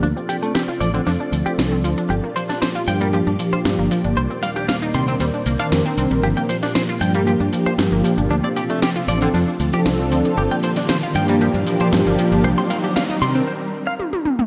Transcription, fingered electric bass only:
X:1
M:4/4
L:1/16
Q:1/4=116
K:Gm
V:1 name="Fingered electric bass" clef=bass
D,, z4 z A,,, z F,, z D,, z C,,2 D,, z | G,,, z4 z G,,2 z G,, z2 G,, G,,, z G,,, | C,, z4 z C, z E,, z C,, z F,, z C,, B,,, | G,,, z4 z G,,2 z G,, z2 G,, G,,, z G,,, |
D,, z4 z A,,, z F,, z D,, z C,,2 D,, z | G,,, z4 z G,,2 z G,, z2 G,, G,,, z G,,, | C,, z4 z C, z8 z |]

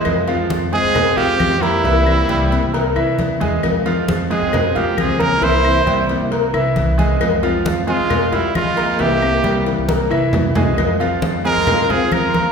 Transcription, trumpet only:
X:1
M:4/4
L:1/8
Q:1/4=134
K:Fm
V:1 name="Trumpet"
z3 A2 G2 =E- | =E6 z2 | z3 A2 G A B | c3 z4 z |
z3 F2 =E F2 | G3 z4 z | z3 B2 A B2 |]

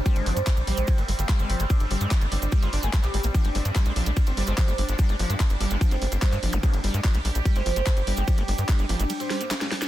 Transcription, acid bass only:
X:1
M:4/4
L:1/16
Q:1/4=146
K:Gphr
V:1 name="Acid bass" clef=bass
G, A, F, B, G, z G, A, F, B, G, z G, A, F, B, | G, z G, A, F, B, G, z G, A, D A, G, z A, B, | F, B, G, z G, A, F, B, G, z G, A, F, B, G, z | G, A, F, B, G, z G, A, F, B, G, z G, A, F, B, |
G, z G, A, F, B, G, z G, A, F, B, G, z G, A, | F, B, G, z G, A, F, B, G, z G, D G, A, G, z |]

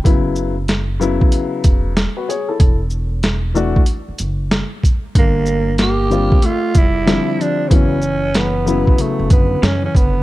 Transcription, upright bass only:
X:1
M:4/4
L:1/16
Q:"Swing 16ths" 1/4=94
K:Edor
V:1 name="Upright bass" clef=bass
F,,,6- F,,, z3 E,,,3 z3 | E,,,6- E,,, z3 F,,,3 z3 | G,,,6- G,,, z3 =F,,,3 z3 | F,,,6- F,,, z2 F,,, F,,2 F,,2 F,,,2 |]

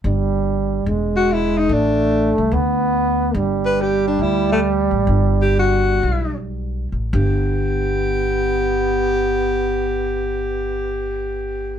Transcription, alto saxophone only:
X:1
M:4/4
L:1/8
Q:"Swing" 1/4=131
K:G
V:1 name="Alto saxophone"
z4 z F E _E | D3 z4 z | z B G D E A, z2 | z G F3 z3 |
G8- | G8 |]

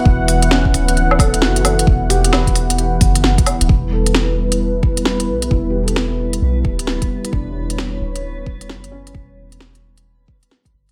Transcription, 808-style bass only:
X:1
M:4/4
L:1/16
Q:"Swing 16ths" 1/4=132
K:Edor
V:1 name="808-style bass" clef=bass
E,,,6 D,,,6 F,,,4 | E,,,8- E,,,2 F,,,4 z D,,, | E,,,12- E,,,2 B,,,2 | E,,,8 B,,,2 z6 |
E,,,6 D,,,6 F,,,4 | E,,,8- E,,,2 z4 G,,,2 |]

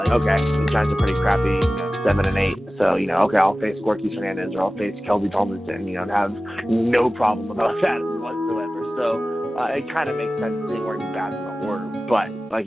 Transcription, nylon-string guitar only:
X:1
M:4/4
L:1/16
Q:1/4=96
K:C#dor
V:1 name="Nylon-string guitar"
[=D,F]2 C4 F2 B,,2 A,2 F2 A,2 | C,2 B,2 C2 G2 C2 B,2 C2 B,2 | F,,2 A,2 E2 F2 E2 A,2 E2 A,2 | E,2 B,4 G2 D2 B,2 C D B,2 |
=D,2 =A,2 C2 F2 C2 A,2 C2 A,2 |]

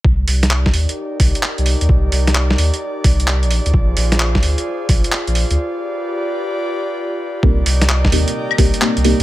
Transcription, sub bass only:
X:1
M:4/4
L:1/16
Q:"Swing 16ths" 1/4=130
K:Cm
V:1 name="Sub bass" clef=bass
C,,2 C,,4 E,, z3 C,, z2 C,,2 E,, | C,,2 C,,4 E,, z3 C,,3 B,,,2 D,, | B,,,2 B,,,4 D,, z3 B,,, z2 B,,,2 D,, | z16 |
C,,2 C,,4 E,, z3 C,, z2 C,,2 z |]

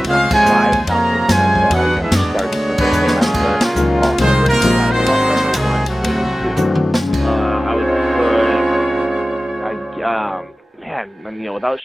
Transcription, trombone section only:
X:1
M:4/4
L:1/8
Q:"Swing" 1/4=131
K:Db
V:1 name="Trombone section" clef=bass
[A,CF] [C,F,A,]3 [C,F,B,]2 [C,F,A,]2 | [=B,=D^F] [^G,B,=E] [G,B,D] [=D,G,D]2 [D,G,B,]2 [_B,,^C,G,]- | [B,,^C,^G,] [B,,D,F]3 [E,A,=C] [=C,E,B,]2 [E,_G,C]- | [E,G,C]2 [C,E,A,] [=A,,C,G,]4 z |
[D,A,CF]8- | [D,A,CF]8 |]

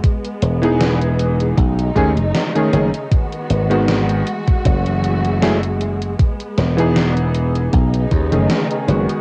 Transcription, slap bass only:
X:1
M:4/4
L:1/16
Q:"Swing 16ths" 1/4=78
K:E
V:1 name="Slap bass" clef=bass
z2 E,,,6 B,,,2 D,, F,,, z2 F,,, z | z2 G,,,4 z2 F,,,8 | z2 E,,,6 B,,,2 D,, F,,, z2 F,,, z |]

